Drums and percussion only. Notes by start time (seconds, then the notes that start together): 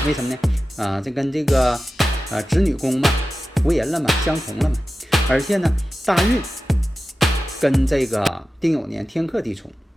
0.05 closed hi-hat, shaker
0.18 open hi-hat, shaker
0.31 closed hi-hat, shaker
0.44 kick, shaker
0.57 closed hi-hat, shaker
0.70 open hi-hat, shaker
0.83 closed hi-hat, shaker
1.48 kick, crash, shaker
1.61 closed hi-hat, shaker
1.74 open hi-hat, shaker
1.87 closed hi-hat, shaker
2.00 kick, snare, clap, tambourine, shaker
2.13 closed hi-hat, shaker
2.27 open hi-hat, shaker
2.39 closed hi-hat, shaker
2.52 kick, shaker
2.66 closed hi-hat, shaker
2.79 open hi-hat, shaker
2.92 closed hi-hat, shaker
3.04 kick, snare, clap, tambourine, shaker
3.18 closed hi-hat, shaker
3.31 open hi-hat, shaker
3.43 closed hi-hat, shaker
3.57 kick, shaker
3.70 closed hi-hat, shaker
3.83 open hi-hat, shaker
3.96 closed hi-hat, shaker
4.09 kick, snare, clap, tambourine, shaker
4.22 closed hi-hat, shaker
4.35 open hi-hat, shaker
4.48 closed hi-hat, shaker
4.61 kick, shaker
4.74 closed hi-hat, shaker
4.87 open hi-hat, shaker
5.00 closed hi-hat, shaker
5.13 kick, snare, clap, tambourine, shaker
5.26 closed hi-hat, shaker
5.39 open hi-hat, shaker
5.52 closed hi-hat, shaker
5.65 kick, shaker
5.78 closed hi-hat, shaker
5.92 open hi-hat, shaker
6.05 closed hi-hat, shaker
6.17 kick, snare, clap, tambourine, shaker
6.31 closed hi-hat, shaker
6.44 open hi-hat, shaker
6.57 closed hi-hat, shaker
6.70 kick, shaker
6.83 closed hi-hat, shaker
6.96 open hi-hat, shaker
7.09 closed hi-hat, shaker
7.22 kick, snare, clap, tambourine, shaker
7.35 closed hi-hat, shaker
7.48 open hi-hat, shaker
7.61 closed hi-hat, shaker
7.74 kick, shaker
7.87 closed hi-hat, shaker
8.01 open hi-hat, shaker
8.13 closed hi-hat, shaker